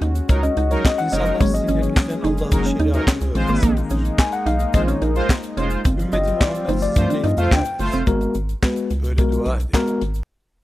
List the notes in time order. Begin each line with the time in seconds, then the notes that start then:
Already playing: G#3 C#4 F#4
0.01 D#2 D#4, closed hi-hat
0.15 closed hi-hat, shaker
0.29 C#2 F#3 D#4 A#4 C#5, muted clean electric guitar stroke, kick, closed hi-hat, shaker
0.43 C#4 D#5, closed hi-hat, shaker
0.57 C#2 D#4, closed hi-hat
0.71 F#3 D#4 A#4 C#5, closed hi-hat, shaker
0.85 D#5, kick, snare, clap, shaker
0.98 F#5, closed hi-hat, shaker
1.12 F#1 F#3 C#4 D#4 A#4 D#5, closed hi-hat
1.25 closed hi-hat, shaker
1.40 G#1 F#3 G#3 A#3 C#4 G#4 C#5, kick, closed hi-hat, shaker
1.54 D#5, muted clean electric guitar stroke, closed hi-hat, shaker
1.68 G#1 C#4, closed hi-hat, shaker
1.82 C#5, closed hi-hat, shaker
1.96 kick, snare, clap, shaker
2.10 closed hi-hat, shaker
2.24 F#1 D#4, closed hi-hat
2.38 closed hi-hat, shaker
2.51 F#1 F#3 A#3 C#4 D#4 A#4, muted clean electric guitar stroke, kick, closed hi-hat, shaker
2.66 C#4, closed hi-hat, shaker
2.79 D#2 D#4, closed hi-hat
2.93 F#3 D#4 A#4, closed hi-hat, shaker
3.07 C#4, kick, snare, clap, shaker
3.21 C#2, closed hi-hat, shaker
3.35 A#1 D#3 G#3 A#3 C4 D#4 F4 C5, muted clean electric guitar stroke, closed hi-hat
3.47 G#1 A#3, closed hi-hat, shaker
3.63 A#1 A#3, kick, closed hi-hat, shaker
3.77 muted clean electric guitar stroke, closed hi-hat, shaker
3.90 A#1 C#4, closed hi-hat, shaker
4.05 closed hi-hat, shaker
4.18 G#5, kick, snare, clap, shaker
4.32 F#5, closed hi-hat, shaker
4.46 B1 D#4 F5, closed hi-hat
4.59 closed hi-hat, shaker
4.73 A#1 D#3 G#3 C4 F4 C5 D#5, muted clean electric guitar stroke, kick, closed hi-hat, shaker
4.88 C#4 C#5, closed hi-hat, shaker
5.01 A#1 D#4 A#4, closed hi-hat
5.15 G#3 F4 C5, closed hi-hat, shaker
5.29 kick, snare, clap, shaker
5.43 closed hi-hat, shaker
5.57 F1 G#3 C#4 F4 C5, closed hi-hat
5.70 closed hi-hat, shaker
5.85 G1 G3 C4 F4, kick, closed hi-hat, shaker
5.99 muted clean electric guitar stroke, closed hi-hat, shaker
6.12 G1 D4 D#5, closed hi-hat, shaker
6.27 closed hi-hat, shaker
6.40 D5, kick, snare, clap, shaker
6.55 closed hi-hat, shaker
6.68 G1 F3 A3 C4 D#4 C5, closed hi-hat, shaker
6.82 D5, closed hi-hat, shaker
6.95 G2 A3 F4 C5, muted clean electric guitar stroke, kick, closed hi-hat, shaker
7.10 D4, closed hi-hat, shaker
7.24 G2 D#4 D#5, closed hi-hat
7.38 F2 A3 F4 C5 F5, closed hi-hat, shaker
7.51 D2 D4 G5, kick, snare, clap, shaker
7.65 closed hi-hat, shaker
7.79 G1 A3 F4 C5, muted clean electric guitar stroke, open hi-hat, shaker
7.92 F1 C4, closed hi-hat, shaker
8.07 G#1 G#3 B3 F#4 A#4, kick, closed hi-hat, shaker
8.21 closed hi-hat, shaker
8.34 G#1, closed hi-hat, shaker
8.49 closed hi-hat, shaker
8.62 G#3 B3 F#4 B4, kick, snare, clap, shaker
8.76 closed hi-hat, shaker
8.90 C#2, closed hi-hat, shaker
9.04 closed hi-hat, shaker
9.18 B1 G#3 B3 F#4 A#4, kick, closed hi-hat, shaker
9.32 closed hi-hat, shaker
9.46 B1, closed hi-hat
9.60 closed hi-hat, shaker
9.73 G#3 B3 F#4 A#4, kick, snare, clap, shaker
9.87 closed hi-hat, shaker
10.01 G#1, closed hi-hat
10.14 closed hi-hat, shaker